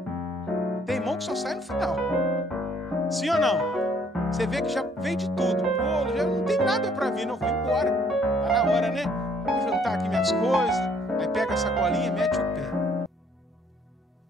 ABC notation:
X:1
M:4/4
L:1/8
Q:"Swing" 1/4=147
K:Abmix
V:1 name="Grand piano"
z8 | [K:Db] d _c =c z4 z | e _c d z4 z | z2 d c2 B2 d |
c z3 f e2 d- | d f e z3 a g- | g _f2 a g z2 _c | c f2 e3 z2 |]
V:2 name="Grand piano"
F,,2 [G,=A,EF] z _A,,2 [_A,CG] z | [K:Db] D,,2 [F,CDE] z A,,,2 [F,CDE] z | A,,2 [A,_CG] z [D,,F,]2 [B,CDEF] z | G,,2 [G,A,B,F] z D,,2 [G,A,B,F] z |
[A,,C]2 [A,=A,CG] z E,,2 [_A,=A,CG] z | D,,2 [F,CDE] z B,,,2 [A,B,CD] z | G,,2 [G,=A,_F] z _C,,2 [A,_CDE] z | D,,2 [F,CDE] z A,,,2 [F,CDE] z |]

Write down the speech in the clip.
Tem irmão que só sai no final. Sim ou não? Você vê que já veio de tudo. Bolo, já não tem nada para vir, não. Vou embora. Tá na hora, né? Vou juntar aqui minhas coisas. Aí pega a sacolinha e mete o pé.